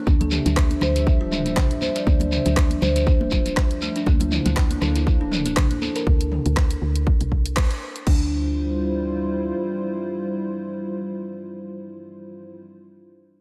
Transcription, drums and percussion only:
0.07 kick loud
0.07 high conga medium
0.07 shekere soft
0.21 closed hi-hat soft
0.21 high conga medium
0.21 low conga medium
0.31 mid tom medium
0.31 shekere loud
0.46 closed hi-hat medium
0.46 high conga medium
0.46 low conga loud
0.46 shekere medium
0.56 kick loud
0.56 cross-stick loud
0.56 clap medium
0.56 shekere soft
0.70 closed hi-hat soft
0.70 high conga medium
0.81 cross-stick medium
0.81 low conga medium
0.81 shekere loud
0.96 closed hi-hat medium
0.96 shekere medium
1.07 kick loud
1.07 shekere soft
1.32 mid tom medium
1.32 shekere medium
1.46 closed hi-hat medium
1.46 high conga medium
1.46 shekere medium
1.57 kick loud
1.57 cross-stick loud
1.57 clap loud
1.57 mid tom medium
1.57 shekere soft
1.71 closed hi-hat soft
1.82 high conga medium
1.82 shekere medium
1.96 closed hi-hat medium
1.96 shekere medium
2.07 kick loud
2.07 high conga loud
2.07 shekere soft
2.20 closed hi-hat soft
2.20 high conga medium
2.20 low conga medium
2.32 mid tom medium
2.32 shekere medium
2.46 closed hi-hat medium
2.46 high conga medium
2.46 low conga loud
2.46 shekere medium
2.57 kick loud
2.57 cross-stick loud
2.57 clap loud
2.70 closed hi-hat soft
2.70 high conga medium
2.82 low conga medium
2.82 shekere medium
2.96 closed hi-hat medium
2.96 shekere medium
3.07 kick loud
3.07 shekere soft
3.21 high conga loud
3.31 kick medium
3.31 low conga loud
3.31 shekere loud
3.46 closed hi-hat medium
3.46 high conga medium
3.46 shekere medium
3.57 kick loud
3.57 cross-stick loud
3.57 clap loud
3.57 shekere soft
3.71 closed hi-hat soft
3.82 shekere medium
3.96 closed hi-hat medium
3.96 shekere soft
4.06 kick loud
4.06 high conga loud
4.06 shekere soft
4.20 closed hi-hat soft
4.20 high conga medium
4.20 low conga medium
4.32 mid tom medium
4.32 shekere medium
4.46 closed hi-hat medium
4.46 high conga medium
4.46 low conga loud
4.46 shekere medium
4.57 kick loud
4.57 cross-stick loud
4.57 clap loud
4.57 shekere soft
4.71 closed hi-hat soft
4.71 high conga medium
4.82 cross-stick medium
4.82 low conga medium
4.82 shekere medium
4.96 closed hi-hat medium
4.96 shekere soft
5.07 kick loud
5.07 shekere soft
5.32 mid tom loud
5.32 shekere medium
5.45 closed hi-hat medium
5.45 high conga medium
5.45 shekere medium
5.57 kick loud
5.57 cross-stick loud
5.57 clap loud
5.57 mid tom medium
5.71 closed hi-hat soft
5.82 high conga medium
5.82 shekere medium
5.95 closed hi-hat medium
5.95 shekere medium
6.07 kick loud
6.21 closed hi-hat soft
6.32 mid tom medium
6.46 closed hi-hat medium
6.57 kick loud
6.57 cross-stick loud
6.57 clap loud
6.71 closed hi-hat soft
6.96 closed hi-hat medium
7.07 kick loud
7.21 closed hi-hat soft
7.32 kick medium
7.46 closed hi-hat medium
7.56 kick loud
7.56 cross-stick loud
7.56 clap loud
7.71 closed hi-hat soft
7.96 closed hi-hat medium
8.07 kick loud
8.07 crash medium

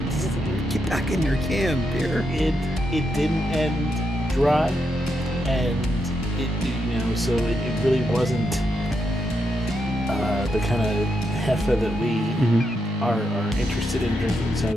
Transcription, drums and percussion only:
0.07 high tom medium
0.26 high tom medium
0.46 mid tom medium
0.84 floor tom medium
1.04 floor tom medium
1.22 kick loud
1.22 ride loud
1.61 ride medium
1.99 snare loud
1.99 ride medium
2.39 kick loud
2.39 ride medium
2.76 kick loud
2.76 ride medium
3.15 ride medium
3.53 snare loud
3.53 ride medium
3.92 ride medium
4.30 kick loud
4.30 ride medium
4.68 snare soft
4.68 ride medium
5.06 snare loud
5.06 ride medium
5.46 kick loud
5.46 ride medium
5.84 kick loud
5.84 ride loud
6.23 ride medium
6.61 snare loud
6.61 ride medium
7.00 ride medium
7.38 kick loud
7.38 ride loud
7.77 snare soft
7.77 ride medium
8.15 snare loud
8.15 ride medium
8.54 kick loud
8.54 ride medium
8.92 kick loud
8.92 ride loud
9.30 ride medium
9.67 snare loud
9.67 ride medium
10.07 ride medium
10.46 kick loud
10.46 ride medium
10.84 snare soft
10.84 ride medium
11.22 snare loud
11.22 ride medium
11.60 kick loud
11.60 ride medium
13.52 kick loud
13.52 crash loud
13.52 crash medium
13.90 crash medium
14.28 snare loud
14.28 crash medium
14.67 crash medium

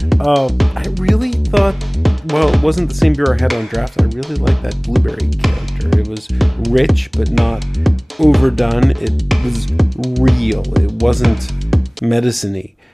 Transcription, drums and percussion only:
0.00 closed hi-hat soft
0.12 kick loud
0.12 closed hi-hat medium
0.24 closed hi-hat soft
0.36 snare soft
0.36 closed hi-hat medium
0.36 open hi-hat medium
0.49 closed hi-hat soft
0.60 kick loud
0.60 snare loud
0.60 closed hi-hat medium
0.84 closed hi-hat medium
0.97 closed hi-hat soft
1.08 kick loud
1.08 closed hi-hat medium
1.21 snare soft
1.33 closed hi-hat medium
1.45 closed hi-hat soft
1.57 finger snap loud
1.57 kick loud
1.57 snare loud
1.57 closed hi-hat medium
1.70 snare soft
1.81 snare soft
1.81 closed hi-hat medium
1.81 open hi-hat medium
1.94 closed hi-hat soft
2.05 kick loud
2.05 snare loud
2.05 closed hi-hat medium
2.18 closed hi-hat soft
2.29 snare medium
2.29 closed hi-hat medium
2.36 snare medium
2.36 closed hi-hat medium
2.42 snare medium
2.42 closed hi-hat soft
2.42 closed hi-hat medium
2.48 snare medium
2.48 closed hi-hat medium
2.54 kick loud
2.54 snare loud
2.54 closed hi-hat medium
2.78 closed hi-hat medium
2.90 closed hi-hat soft
3.02 kick loud
3.02 closed hi-hat medium
3.15 closed hi-hat soft
3.26 closed hi-hat medium
3.39 closed hi-hat soft
3.50 finger snap loud
3.50 snare loud
3.50 closed hi-hat medium
3.75 closed hi-hat medium
3.87 closed hi-hat soft
3.99 kick loud
3.99 closed hi-hat medium
4.11 closed hi-hat soft
4.23 snare soft
4.23 closed hi-hat medium
4.23 open hi-hat medium
4.36 closed hi-hat soft
4.47 kick loud
4.47 snare loud
4.47 closed hi-hat medium
4.71 closed hi-hat medium
4.84 closed hi-hat soft
4.96 kick loud
4.96 closed hi-hat medium
5.08 snare soft
5.20 closed hi-hat medium
5.32 closed hi-hat soft
5.44 finger snap loud
5.44 kick loud
5.44 snare loud
5.44 closed hi-hat medium
5.57 snare soft
5.68 closed hi-hat medium
5.81 closed hi-hat soft
5.92 kick loud
5.92 closed hi-hat medium
6.05 closed hi-hat soft
6.16 closed hi-hat loud
6.16 closed hi-hat medium
6.29 closed hi-hat soft
6.41 kick loud
6.41 snare loud
6.41 closed hi-hat medium
6.65 closed hi-hat medium
6.78 closed hi-hat soft
6.89 kick loud
6.89 closed hi-hat medium
7.02 closed hi-hat soft
7.13 closed hi-hat medium
7.13 closed hi-hat loud
7.26 closed hi-hat soft
7.37 finger snap loud
7.37 kick loud
7.37 snare loud
7.37 closed hi-hat medium
7.62 closed hi-hat medium
7.62 closed hi-hat loud
7.74 closed hi-hat soft
7.86 kick loud
7.86 closed hi-hat medium
7.99 closed hi-hat soft
8.10 snare soft
8.10 closed hi-hat loud
8.10 open hi-hat medium
8.23 closed hi-hat soft
8.34 kick loud
8.34 snare loud
8.34 closed hi-hat medium
8.58 closed hi-hat loud
8.58 closed hi-hat medium
8.71 closed hi-hat soft
8.83 kick loud
8.83 closed hi-hat medium
8.95 snare medium
9.07 closed hi-hat medium
9.07 closed hi-hat loud
9.19 closed hi-hat soft
9.31 finger snap loud
9.31 kick loud
9.31 snare loud
9.31 closed hi-hat medium
9.44 snare soft
9.55 closed hi-hat loud
9.55 closed hi-hat medium
9.68 closed hi-hat soft
9.79 kick loud
9.79 closed hi-hat soft
9.79 closed hi-hat medium
9.92 closed hi-hat soft
10.04 closed hi-hat loud
10.04 closed hi-hat medium
10.16 closed hi-hat soft
10.28 kick loud
10.28 snare loud
10.28 closed hi-hat medium
10.52 closed hi-hat loud
10.52 closed hi-hat medium
10.65 closed hi-hat soft
10.76 kick loud
10.76 closed hi-hat medium
10.89 closed hi-hat soft
11.00 closed hi-hat loud
11.00 closed hi-hat medium
11.13 closed hi-hat soft
11.25 finger snap loud
11.25 kick loud
11.25 snare loud
11.25 closed hi-hat medium
11.37 closed hi-hat soft
11.49 closed hi-hat loud
11.49 closed hi-hat medium
11.61 closed hi-hat soft
11.73 kick loud
11.73 closed hi-hat medium
11.73 closed hi-hat soft
11.86 closed hi-hat soft

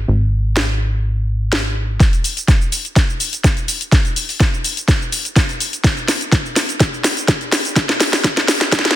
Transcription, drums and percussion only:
0.57 snare loud
1.52 snare loud
2.00 kick loud
2.00 snare soft
2.00 closed hi-hat medium
2.00 shaker soft
2.13 closed hi-hat soft
2.13 shaker soft
2.24 open hi-hat loud
2.24 shaker medium
2.37 closed hi-hat medium
2.37 shaker soft
2.48 kick loud
2.48 snare soft
2.48 closed hi-hat medium
2.48 shaker soft
2.62 shaker soft
2.72 open hi-hat loud
2.72 shaker medium
2.85 closed hi-hat medium
2.85 shaker soft
2.96 kick loud
2.96 snare medium
2.96 closed hi-hat medium
2.96 shaker soft
3.10 shaker soft
3.20 open hi-hat loud
3.20 shaker medium
3.33 closed hi-hat medium
3.33 shaker soft
3.44 kick loud
3.44 snare medium
3.44 closed hi-hat medium
3.44 shaker soft
3.57 closed hi-hat soft
3.57 shaker soft
3.68 open hi-hat loud
3.68 shaker medium
3.81 closed hi-hat medium
3.81 shaker soft
3.92 kick loud
3.92 snare medium
3.92 closed hi-hat medium
3.92 shaker soft
4.05 closed hi-hat soft
4.05 shaker soft
4.16 open hi-hat loud
4.16 shaker medium
4.29 open hi-hat medium
4.29 shaker soft
4.40 kick loud
4.40 snare medium
4.40 shaker soft
4.54 shaker soft
4.64 open hi-hat loud
4.64 shaker medium
4.77 closed hi-hat medium
4.77 shaker soft
4.88 kick loud
4.88 snare medium
4.88 closed hi-hat medium
4.88 shaker soft
5.02 shaker soft
5.12 open hi-hat loud
5.12 shaker medium
5.25 closed hi-hat medium
5.25 shaker soft
5.36 kick loud
5.36 snare medium
5.36 closed hi-hat medium
5.36 shaker soft
5.49 closed hi-hat soft
5.49 shaker soft
5.60 open hi-hat loud
5.60 shaker medium
5.73 closed hi-hat medium
5.73 shaker soft
5.84 kick loud
5.84 snare medium
5.84 closed hi-hat medium
5.84 shaker soft
5.97 closed hi-hat soft
5.97 shaker soft
6.08 snare medium
6.08 open hi-hat loud
6.08 shaker medium
6.21 closed hi-hat medium
6.21 shaker soft
6.32 kick loud
6.32 snare medium
6.32 closed hi-hat medium
6.32 shaker soft
6.46 shaker soft
6.56 snare medium
6.56 open hi-hat loud
6.56 shaker medium
6.69 closed hi-hat soft
6.69 shaker soft
6.80 kick loud
6.80 snare medium
6.80 closed hi-hat medium
6.80 shaker soft
6.94 shaker soft
7.04 snare medium
7.04 open hi-hat loud
7.04 shaker medium
7.17 closed hi-hat medium
7.17 shaker soft
7.28 kick loud
7.28 snare medium
7.28 closed hi-hat medium
7.28 shaker soft
7.41 closed hi-hat soft
7.41 shaker soft
7.52 snare medium
7.52 open hi-hat loud
7.52 shaker medium
7.65 closed hi-hat soft
7.65 shaker soft
7.76 kick loud
7.76 snare medium
7.76 closed hi-hat medium
7.76 shaker soft
7.89 snare medium
7.89 closed hi-hat soft
7.89 shaker soft
8.00 snare loud
8.00 open hi-hat loud
8.00 shaker medium
8.13 snare medium
8.13 open hi-hat medium
8.13 shaker soft
8.24 kick loud
8.24 snare medium
8.24 shaker soft
8.37 snare medium
8.37 closed hi-hat soft
8.37 shaker soft
8.48 snare loud
8.48 open hi-hat loud
8.48 shaker medium
8.61 snare medium
8.61 closed hi-hat soft
8.61 shaker soft
8.72 kick loud
8.72 snare loud
8.72 closed hi-hat medium
8.72 shaker soft
8.79 snare medium
8.85 snare medium
8.85 shaker soft
8.91 snare medium

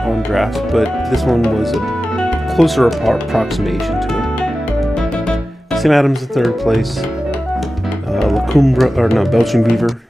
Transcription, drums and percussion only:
0.25 high bongo medium
0.25 high conga soft
0.40 high bongo soft
0.40 high conga soft
0.55 high bongo medium
0.55 high conga medium
0.70 high bongo soft
0.70 high conga soft
0.85 high bongo medium
0.85 high conga soft
1.00 high bongo soft
1.00 high conga soft
1.14 high bongo medium
1.14 low bongo loud
1.14 high conga medium
1.29 high conga medium
1.44 high bongo medium
1.44 high conga soft
1.59 high conga soft
1.74 high bongo medium
1.74 high conga medium
1.88 high conga soft
2.03 high bongo medium
2.03 high conga soft
2.18 high conga soft
2.33 high bongo medium
2.33 low bongo medium
2.33 high conga soft
2.48 high conga medium
2.62 high bongo medium
2.62 high conga soft
2.76 high bongo soft
2.76 high conga soft
2.91 high bongo medium
2.91 high conga loud
3.06 high bongo soft
3.06 high conga soft
3.21 high bongo medium
3.21 high conga soft
3.36 high bongo soft
3.36 high conga soft
3.51 high bongo medium
3.51 low bongo medium
3.51 high conga loud
3.66 high conga medium
3.80 high bongo medium
3.80 high conga soft
3.96 high conga soft
4.09 high bongo medium
4.09 high conga medium
4.24 high conga soft
4.38 high bongo medium
4.38 high conga soft
4.54 high conga soft
4.68 high bongo medium
4.68 low bongo medium
4.68 high conga soft
4.83 high conga medium
4.97 low bongo loud
4.97 high conga loud
5.12 low bongo loud
5.12 high conga loud
5.27 low bongo loud
5.27 high conga medium
5.71 low bongo loud
5.71 high conga loud
6.16 high bongo medium
6.16 high conga soft
6.30 high conga soft
6.45 high bongo medium
6.45 high conga loud
6.60 high conga soft
6.74 high bongo medium
6.74 high conga soft
6.74 low conga medium
6.90 high conga soft
6.90 low conga medium
7.04 high bongo medium
7.04 low bongo medium
7.04 high conga soft
7.34 high bongo medium
7.34 high conga soft
7.49 high bongo soft
7.49 high conga soft
7.63 high bongo medium
7.63 high conga medium
7.77 high bongo soft
7.77 high conga soft
7.92 high bongo medium
7.92 high conga soft
8.07 high bongo soft
8.07 high conga soft
8.22 high bongo medium
8.22 low bongo medium
8.22 high conga medium
8.36 high conga medium
8.51 high bongo medium
8.51 high conga soft
8.66 high conga soft
8.81 high bongo medium
8.81 high conga medium
8.96 high conga soft
9.11 high bongo medium
9.11 high conga soft
9.11 low conga medium
9.25 high conga soft
9.25 low conga medium
9.40 high bongo medium
9.40 low bongo medium
9.40 high conga soft
9.70 high bongo medium
9.70 high conga medium
9.80 high conga loud
9.85 high bongo soft
9.85 high conga medium

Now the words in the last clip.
on draft, but this one was a closer approximation to it. Sam Adams in third place. Uh, La Cumbre, or no, Belching Beaver